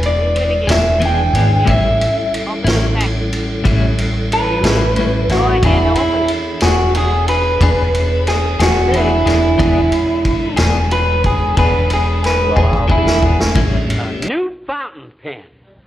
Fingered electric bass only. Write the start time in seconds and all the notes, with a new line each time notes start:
Already playing: E1
0.67 E1
1.33 G#1
1.68 A1
2.65 A1
3.65 A1
4.63 A1
5.29 A1
5.63 E1
6.62 E1
7.61 E1
8.59 E1
9.26 E1
9.60 E1
10.58 E1
11.57 E1
12.57 E1
13.23 E1
13.56 A1